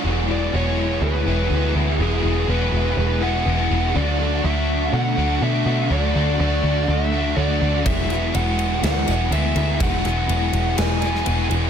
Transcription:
<<
  \new Staff \with { instrumentName = "Lead electric guitar" } { \time 4/4 \key e \mixolydian \tempo 4 = 123 r8 d''8 cis''4 b'4. r8 | gis'4 b'4 b'8 fis''4. | d''4 e''4 fis''4 e''4 | d''4 d''4 e''4 d''4 |
e''4 fis''4 fis''4 e''4 | fis''8 fis''4. gis''4. r8 | }
  \new Staff \with { instrumentName = "Clean electric guitar" } { \time 4/4 \key e \mixolydian fis8 b8 fis8 e'8 gis'8 e'8 b8 e'8 | fis8 b8 fis8 e'8 gis'8 e'8 b8 e'8 | fis8 a8 fis8 d'8 a'8 d'8 a8 d'8 | fis8 a8 fis8 d'8 a'8 d'8 a8 d'8 |
fis8 b8 fis8 e'8 gis'8 e'8 b8 e'8 | fis8 b8 fis8 e'8 gis'8 e'8 b8 e'8 | }
  \new Staff \with { instrumentName = "Overdriven electric guitar" } { \time 4/4 \key e \mixolydian <e gis b e'>8 <gis b e'>8 <e gis b e'>4. <gis b e'>8 <e gis b e'>8 <gis b e'>8 | <e gis b e'>8 <gis b e'>8 <e gis b e'>4. <gis b e'>8 <e gis b e'>8 <gis b e'>8 | <d a d' fis'>8 <a d' fis'>8 <d a d' fis'>4. <a d' fis'>8 <d a d' fis'>8 <a d' fis'>8 | <d a d' fis'>8 <a d' fis'>8 <d a d' fis'>4. <a d' fis'>8 <d a d' fis'>8 <a d' fis'>8 |
<e gis b e'>8 <gis b e'>8 <e gis b e'>4. <gis b e'>8 <e gis b e'>8 <gis b e'>8 | <e gis b e'>8 <gis b e'>8 <e gis b e'>4. <gis b e'>8 <e gis b e'>8 <gis b e'>8 | }
  \new Staff \with { instrumentName = "Overdriven electric guitar" } { \time 4/4 \key e \mixolydian <e, b, e gis b gis'>8 <e gis b gis'>8 <e gis b gis'>4. <e gis b gis'>8 <e gis b gis'>8 <e gis b gis'>8 | <e, b, e gis b gis'>8 <e gis b gis'>8 <e gis b gis'>4. <e gis b gis'>8 <e gis b gis'>8 <e gis b gis'>8 | <d a d' fis'>8 <a d' fis'>8 <d a d' fis'>4. <a d' fis'>8 <d a d' fis'>8 <a d' fis'>8 | <d a d' fis'>8 <a d' fis'>8 <d a d' fis'>4. <a d' fis'>8 <d a d' fis'>8 <a d' fis'>8 |
<e, b, e gis b gis'>8 <e gis b gis'>8 <e gis b gis'>4. <e gis b gis'>8 <e gis b gis'>8 <e gis b gis'>8 | <e, b, e gis b gis'>8 <e gis b gis'>8 <e gis b gis'>4. <e gis b gis'>8 <e gis b gis'>8 <e gis b gis'>8 | }
  \new Staff \with { instrumentName = "Picked electric bass" } { \clef bass \time 4/4 \key e \mixolydian e,,4 e,,4 d,8 e,,8 d,8 d,8 | e,,8 e,,8 e,,8 e,,8 e,,4 e,,8 e,,8 | d,4 d,4 b,8 d,8 b,8 b,8 | d,8 d,8 d,8 d,8 d,4 d,8 d,8 |
e,,4 e,,4 d,8 e,,8 d,8 d,8 | e,,8 e,,8 e,,8 e,,8 e,,4 e,,8 e,,8 | }
  \new DrumStaff \with { instrumentName = "Drums" } \drummode { \time 4/4 r4 r4 r4 r4 | r4 r4 r4 r4 | r4 r4 r4 r4 | r4 r4 r4 r4 |
<bd cymr>8 cymr8 cymr8 cymr8 <cymr sn>8 cymr8 cymr8 cymr8 | <bd cymr>8 cymr8 cymr8 cymr8 <cymr sn>8 cymr16 sn16 cymr8 cymr8 | }
>>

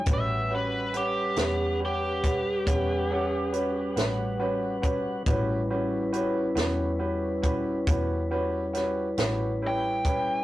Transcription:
<<
  \new Staff \with { instrumentName = "Lead electric guitar" } { \time 12/8 \key a \major \tempo 4. = 46 e''8 b'8 g'4 g'2 r2 | r1 r4 g''4 | }
  \new Staff \with { instrumentName = "Upright piano" } { \time 12/8 \key a \major <cis' fis' g' b'>8 <cis' fis' g' b'>8 <cis' g' b' fis''>8 <cis' g' b' fis''>8 <cis' g' b' fis''>8 <cis' g' b' fis''>8 <cis' g' b' fis''>8 <cis' g' a' fis''>8 <cis' fis' g' b'>8 <cis' fis' g' b'>8 <cis' fis' g' b'>8 <cis' fis' g' b'>8 | <cis' fis' g' b'>8 <cis' fis' g' b'>8 <cis' fis' g' b'>8 <cis' fis' g' b'>8 <cis' fis' g' b'>8 <cis' fis' g' b'>8 <cis' fis' g' b'>8 <cis' fis' g' b'>8 <cis' fis' g' b'>8 <cis' fis' g' b'>8 <cis' e' g' b'>8 <cis' e' g' b'>8 | }
  \new Staff \with { instrumentName = "Tonewheel organ" } { \time 12/8 \key a \major <g cis' b' fis''>1. | <g cis' e' b'>1. | }
  \new Staff \with { instrumentName = "Fingered electric bass" } { \clef bass \time 12/8 \key a \major a,,4. e,4. e,4. a,,4. | a,,4. e,4. e,4. a,,4. | }
  \new DrumStaff \with { instrumentName = "Drums" } \drummode { \time 12/8 <hh bd>4 hh8 <hh sn>4 <hh bd>8 <hh bd>4 hh8 <hh sn>4 <hh bd>8 | <hh bd>4 hh8 <hh sn>4 <hh bd>8 <hh bd>4 <hh sn>8 <hh sn>4 <hh bd>8 | }
>>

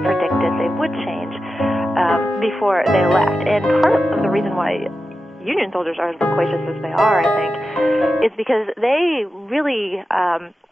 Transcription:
<<
  \new Staff \with { instrumentName = "Grand piano" } { \time 4/4 \key fis \dorian \tempo 4 = 117 <fis' cis''>2. r4 | \key gis \phrygian <bis gis'>4. <gis' e''>8 <gis' dis''>4 <dis' bis'>8 <e' cis''>8~ | <e' cis''>4. r2 r8 | gis'4. <gis' e''>8 <gis' dis''>4 <dis' bis'>8 <e' cis''>8 | }
  \new Staff \with { instrumentName = "Grand piano" } { \clef bass \time 4/4 \key fis \dorian r8 <a, a cis'>2~ <a, a cis'>8 <a, a cis'>8 r8 | \key gis \phrygian r4. <gis, dis bis>8 r2 | <cis e gis>1 | <bis, dis bis>1 | }
>>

